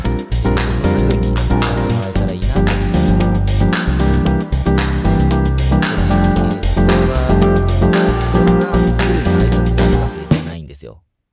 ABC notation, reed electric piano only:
X:1
M:4/4
L:1/16
Q:1/4=114
K:Bblyd
V:1 name="Reed electric piano"
[G,CDFB] z2 [G,CDFB]3 [G,CDFB]2 [G,CDFB]2 z [G,CDFB]2 [G,CDFB] z2 | [F,G,B,DG] z2 [F,G,B,DG]3 [F,G,B,DG]2 [F,G,B,DG] z2 [F,G,B,DG]3 [E,G,B,DG]2 | [E,G,B,DG] z2 [E,G,B,DG]3 [E,G,B,DG]2 [E,G,B,DG] z2 [E,G,B,DG]3 [F,G,A,DG]2 | [F,G,A,DG] z2 [F,G,A,DG] [F,G,A,DG] z2 [F,G,A,DG] [F,G,A,DG] z2 [F,G,A,DG] [F,G,A,DG] z2 [F,G,B,DG] |
[F,G,B,DG] z [F,G,B,DG] z [F,G,B,DG] z [F,G,B,DG] z [F,G,B,DG] z [F,G,B,DG] z4 z |]